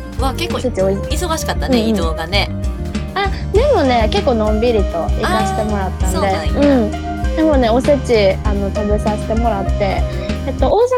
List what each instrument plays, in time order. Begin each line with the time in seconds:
Already playing: fingered electric bass A#1, synth keys C5
0.03 nylon-string guitar G3 D4 F4
0.18 fingered electric bass G1, nylon-string guitar D#3 G3 D4 F4, synth keys A#4, kick, closed hi-hat
0.33 nylon-string guitar G3 D4 F4
0.49 fingered electric bass F1, nylon-string guitar D#3 G3 D4 F4, snare, closed hi-hat
0.79 fingered electric bass D2, nylon-string guitar G3 D4 F4, synth keys A#4, closed hi-hat
0.95 synth keys C5
1.10 fingered electric bass D#2, nylon-string guitar D#3 G3 D4 F4, synth keys D5, kick, closed hi-hat
1.25 nylon-string guitar G3 D4 F4
1.40 fingered electric bass D#2, nylon-string guitar D#3 G3 D4 F4, closed hi-hat
1.55 nylon-string guitar G3 D4 F4, kick
1.71 nylon-string guitar D#3 G3 D4 F4, snare, closed hi-hat
2.01 nylon-string guitar D#3 G3 F4, synth keys D#5, kick, closed hi-hat
2.33 fingered electric bass A#2, kick, closed hi-hat
2.47 fingered electric bass G2, nylon-string guitar G3 D4 F4
2.62 nylon-string guitar D#3 G3 D4 F4, kick, closed hi-hat
2.77 fingered electric bass D#2, nylon-string guitar G3 D4 F4
2.93 fingered electric bass D2, nylon-string guitar D#3 G3 D4 F4, snare, closed hi-hat
3.23 fingered electric bass D#2, nylon-string guitar D#3 G3 D4 F4, kick, open hi-hat
3.40 fingered electric bass D2
3.55 fingered electric bass F2, nylon-string guitar F3 G#3 D#4 G4, analog synth pad G#3 D#4 G4, kick, crash, ride
3.85 nylon-string guitar F3 G#3 D#4 G4, synth keys D#5, ride
4.00 fingered electric bass D#2, nylon-string guitar G#3 D#4 G4, kick
4.16 nylon-string guitar F3 G#3 D#4 G4, snare, ride
4.31 nylon-string guitar G#3 D#4 G4
4.47 synth keys F5, kick, ride
4.62 nylon-string guitar G#3 D#4 G4
4.78 fingered electric bass C2, synth keys D#5, kick, ride
4.92 nylon-string guitar G#3 D#4 G4
5.08 fingered electric bass C2, nylon-string guitar F3 G#3 D#4 G4, kick, ride
5.23 nylon-string guitar G#3 D#4 G4
5.39 fingered electric bass D2, nylon-string guitar F3 G#3 D#4 G4, synth keys D#5, snare, ride
5.69 fingered electric bass D#2, nylon-string guitar F3 G#3 D#4 G4, ride
5.99 fingered electric bass F2, nylon-string guitar F3 G#3 D#4 G4, kick, ride
6.30 nylon-string guitar F3 G#3 D#4 G4, synth keys D#5, ride
6.46 fingered electric bass D#2, nylon-string guitar G#3 D#4 G4, kick
6.61 nylon-string guitar F3 G#3 D#4 G4, snare, ride
6.76 nylon-string guitar G#3 D#4 G4
6.92 synth keys F5, ride
7.06 nylon-string guitar G#3 D#4 G4
7.23 fingered electric bass C2, synth keys C5, kick, ride
7.36 nylon-string guitar G#3 D#4 G4
7.53 fingered electric bass C2, nylon-string guitar F3 G#3 D#4 G4, kick, ride
7.68 nylon-string guitar G#3 D#4 G4
7.83 fingered electric bass D2, nylon-string guitar F3 G#3 D#4 G4, synth keys C5, snare, ride
8.14 fingered electric bass D2, nylon-string guitar F3 G#3 D#4 G4, ride
8.44 fingered electric bass D#2, analog synth pad C3 G3 F4, nylon-string guitar D#3 C4 F4 G4, kick, ride
8.75 nylon-string guitar D#3 C4 F4 G4, synth keys D#5, ride
8.90 fingered electric bass D2, nylon-string guitar C4 F4 G4, kick
9.05 nylon-string guitar D#3 C4 F4 G4, snare, ride
9.20 nylon-string guitar C4 F4 G4
9.36 synth keys F5, kick, ride
9.51 nylon-string guitar C4 F4 G4
9.65 fingered electric bass C2, synth keys D#5, kick, ride
9.81 nylon-string guitar C4 F4 G4
9.92 synth keys F5
9.97 fingered electric bass C2, nylon-string guitar D#3 C4 F4 G4, kick, ride
10.02 synth keys D#5
10.12 nylon-string guitar C4 F4 G4, synth keys D5
10.20 synth keys D#5
10.28 fingered electric bass D#2, nylon-string guitar D#3 C4 F4 G4, synth keys D#5, snare, ride
10.59 fingered electric bass G#1, nylon-string guitar G#3 C4 D#4 G4, analog synth pad G#3 G4, kick, ride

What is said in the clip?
わ結構忙しかったね、うんうん。移動がね。あでもね結構のんびりと行かしてもらったんで。うなん。でもねおせちあの食べさせてもらって、えっと、大